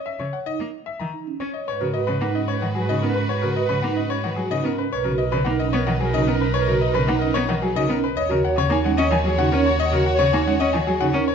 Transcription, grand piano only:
\new Staff \with { instrumentName = "Grand piano" } { \time 3/4 \key fis \mixolydian \tempo 4 = 111 e''16 cis''16 fis''16 dis''16 r8 e''16 ais''16 r8 cis''16 dis''16 | \key gis \minor cis''16 ais'16 dis''16 b'16 fis''16 dis''16 cis''16 fis''16 gis'16 dis''16 ais'16 b'16 | cis''16 ais'16 dis''16 b'16 fis''16 dis''16 cis''16 fis''16 gis'16 dis''16 ais'16 b'16 | cis''16 ais'16 dis''16 b'16 fis''16 dis''16 cis''16 fis''16 gis'16 dis''16 ais'16 b'16 |
cis''16 ais'16 dis''16 b'16 fis''16 dis''16 cis''16 fis''16 gis'16 dis''16 ais'16 b'16 | dis''16 ais'16 fis''16 cis''16 gis''16 fis''16 dis''16 gis''16 gis'16 fis''16 ais'16 cis''16 | dis''16 ais'16 fis''16 cis''16 gis''16 fis''16 dis''16 gis''16 gis'16 fis''16 ais'16 cis''16 | }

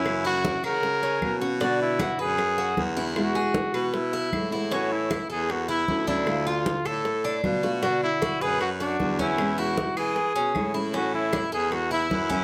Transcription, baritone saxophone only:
\new Staff \with { instrumentName = "Baritone saxophone" } { \clef bass \time 4/4 \key a \major \tempo 4 = 154 fis,4. cis4. b,4~ | b,4. fis,4. e,4~ | e,8. r8. b,4. a,4~ | a,4. e,4. d,4~ |
d,4. a,4. b,4~ | b,8. r8. fis,4. e,4~ | e,4. e4 b,8 a,4~ | a,4. e,4. fis,4 | }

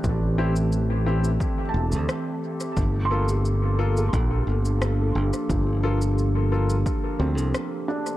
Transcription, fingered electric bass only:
\new Staff \with { instrumentName = "Fingered electric bass" } { \clef bass \time 4/4 \key g \dorian \tempo 4 = 88 a,,2 r8 e,,16 d,16 r4 | g,,2 bes,,8 g,,4 g,,16 r16 | g,,2 r8 d,16 c,16 r4 | }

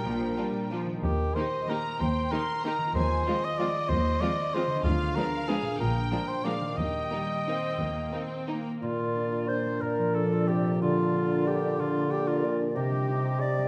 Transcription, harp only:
\new Staff \with { instrumentName = "Harp" } { \time 3/4 \key ees \major \tempo 4 = 184 << { r2. | r2. | r2. | r2. |
r2. | r2. | r2. | r2. |
r2. | \key bes \major bes,8 bes8 d'8 f'8 d'8 bes8 | bes,8 f8 d'8 f'8 d'8 bes8 | d8 d'8 f'8 bes'8 f'8 d'8 |
d8 bes8 f'8 bes'8 f'8 d'8 | c8 g8 ees'8 c''8 ees'8 g8 | } \\ { <bes, bes d' bes'>2. | <ees bes ees' bes'>2.~ | <ees bes ees' bes'>2. | <ees c' f' aes'>2.~ |
<ees c' f' aes'>2. | <d b d' aes'>2. | <bes, bes d' aes'>2. | <ees bes ees' g'>2.~ |
<ees bes ees' g'>2.~ | <ees bes ees' g'>2.~ | <ees bes ees' g'>2. | r2. |
r2. | r2. | } >> }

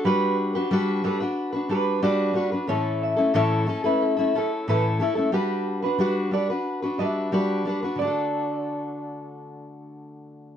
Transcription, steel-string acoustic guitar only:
\new Staff \with { instrumentName = "Steel-string acoustic guitar" } { \time 4/4 \key d \major \tempo 4 = 91 <g d' fis' b'>8. <d' fis' b'>16 <g d' fis' b'>8 <g d' fis' b'>16 <d' fis' b'>8 <d' fis' b'>16 <g d' fis' b'>8 <g d' fis' b'>8 <g d' fis' b'>16 <d' fis' b'>16 | <a, e a cis' e' a'>8. <a cis' e' a'>16 <a, e a cis' e' a'>8 <a cis' e' a'>16 <a cis' e' a'>8 <a cis' e' a'>16 <a cis' e' a'>8 <a, e a cis' e' a'>8 <a cis' e' a'>16 <a cis' e' a'>16 | <g d' fis' b'>8. <d' fis' b'>16 <g d' fis' b'>8 <g d' fis' b'>16 <d' fis' b'>8 <d' fis' b'>16 <g d' fis' b'>8 <g d' fis' b'>8 <g d' fis' b'>16 <d' fis' b'>16 | <d a d' fis' a'>1 | }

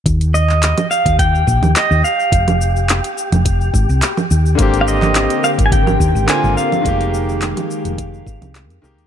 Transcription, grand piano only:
\new Staff \with { instrumentName = "Grand piano" } { \time 4/4 \key f \dorian \tempo 4 = 106 r1 | r1 | <d bes c' g'>2. <d bes c' f'>4 | <ees aes bes g'>2. r8 <ees aes bes g'>8 | }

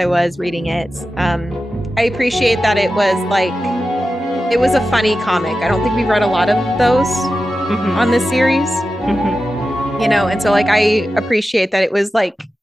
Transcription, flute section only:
\new Staff \with { instrumentName = "Flute section" } { \time 6/8 \key fis \minor \tempo 4. = 107 r2. | r2. | fis''8 gis''8 a''8 b''4 a''8 | gis''4 fis''8 eis''4. |
fis''8 gis''8 a''8 cis'''4 b''8 | a''4 gis''8 fis''4. | a''8 b''8 cis'''8 d'''8 e'''8 d'''8 | cis'''8 b''8 ais''2 |
gis''8 a''8 b''8 cis'''4 eis''8 | fis''4. r4. | }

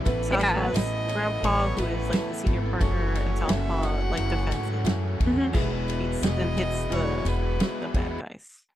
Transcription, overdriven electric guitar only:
\new Staff \with { instrumentName = "Overdriven electric guitar" } { \time 4/4 \key e \major \tempo 4 = 88 <a, e a b e'>16 <a b e'>16 <e a b e'>8 <a, e a b e'>8 <e a b e'>16 <a b e'>8 <a b e'>16 <e a b e'>16 <a b e'>16 <a, e a b e'>8 <e a b e'>16 <a b e'>16 | <fis, cis fis a cis' fis'>16 <fis a cis' fis'>16 <fis a cis' fis'>8 <fis, cis fis a cis' fis'>8 <fis a cis' fis'>16 <fis a cis' fis'>8 <fis a cis' fis'>16 <fis a cis' fis'>16 <fis a cis' fis'>16 <fis, cis fis a cis' fis'>8 <fis a cis' fis'>16 <fis a cis' fis'>16 | <e, b, e gis b e'>16 <e gis b e'>16 <e gis b e'>8 <e, b, e gis b e'>8 <e gis b e'>16 <e gis b e'>8 <e gis b e'>16 <e gis b e'>16 <e gis b e'>16 <e, b, e gis b e'>8 <e gis b e'>16 <e gis b e'>16 | }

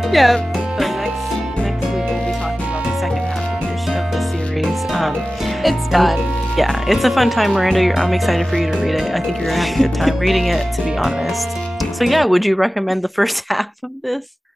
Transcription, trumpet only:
\new Staff \with { instrumentName = "Trumpet" } { \time 4/4 \key bes \minor \tempo 4 = 117 a4 c'8 c'4. a8 bes8~ | bes4 des'4 bes8 a8 bes8 a8~ | a8 r8 c'4 a8 ges8 ees'8 des'8~ | des'4 f'4 des'8 c'8 bes8 a8~ |
a8 a4 a2 r8 | bes8 a8 bes8 bes2 r8 | }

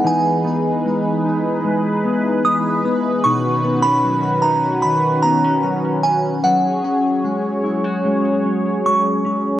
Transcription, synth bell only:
\new Staff \with { instrumentName = "Synth bell" } { \time 4/4 \key e \major \tempo 4 = 75 gis''2 r4 dis'''4 | cis'''8. b''8. ais''8 b''8 ais''4 gis''8 | fis''4 r2 cis'''4 | }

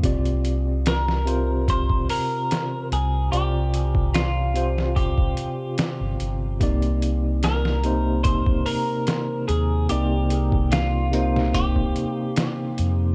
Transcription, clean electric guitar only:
\new Staff \with { instrumentName = "Clean electric guitar" } { \time 4/4 \key c \minor \tempo 4 = 73 r4 bes'4 c''8 bes'4 aes'8 | g'4 f'4 g'4 r4 | r4 bes'4 c''8 bes'4 aes'8 | g'4 f'4 g'4 r4 | }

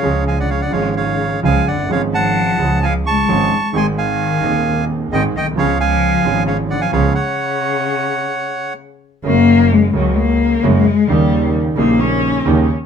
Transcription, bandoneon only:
\new Staff \with { instrumentName = "Bandoneon" } { \time 4/4 \key cis \phrygian \tempo 4 = 131 <cis'' eis''>8 <eis'' gis''>16 <d'' fis''>16 <cis'' eis''>16 <d'' fis''>16 <cis'' eis''>8 <cis'' eis''>4 <eis'' gis''>8 <d'' fis''>8 | <cis'' eis''>8 <fis'' a''>4. <eis'' gis''>8 <a'' cis'''>4. | <gis'' bis''>8 <eis'' gis''>2 r8 <dis'' g''>8 <dis'' g''>8 | <cis'' eis''>8 <eis'' gis''>4. <cis'' eis''>8 <d'' fis''>16 <eis'' gis''>16 <cis'' eis''>8 <cis'' fis''>8~ |
<cis'' fis''>2. r4 | \key fis \major r1 | r1 | }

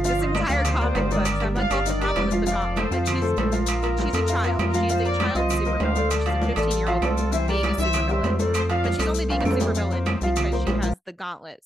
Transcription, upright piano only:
\new Staff \with { instrumentName = "Upright piano" } { \time 4/4 \key f \mixolydian \tempo 4 = 197 <f f' f''>4 <bes bes' d''>8 <f f' f''>4 <bes bes' d''>8 <bes bes' d''>8 <ees ees' d''>8~ | <ees ees' d''>8 <g g' bes'>4 <g g' bes'>8 <ees ees' ees''>8 <g g' bes'>4 <f f' f''>8 | <f f' f''>4 <a a' c''>8 <f f' f''>4 <a a' c''>8 <a a' c''>8 <f f' f''>8~ | <f f' f''>8 <bes f' bes'>4 <a a' bes'>8 <f f' f''>8 <bes f' bes'>4 <f f' f''>8 |
<f f' f''>8 <bes bes' c''>4 <f f' f''>4 <bes bes' c''>4 <a a' d''>8~ | <a a' d''>8 <f f' f''>4 <a a' d''>4 <f f' f''>8 <a a' d''>4 | <e e' e''>8 <g g' bes'>4 <e e' e''>4 <g g' bes'>4 <a a' c''>8~ | <a a' c''>8 <f f' f''>4 <a a' c''>4 <f f' f''>8 <a a' c''>4 |
<f f' f''>8 <bes bes' c''>4 <f f' f''>4 <bes bes' c''>4 <f f' bes'>8 | }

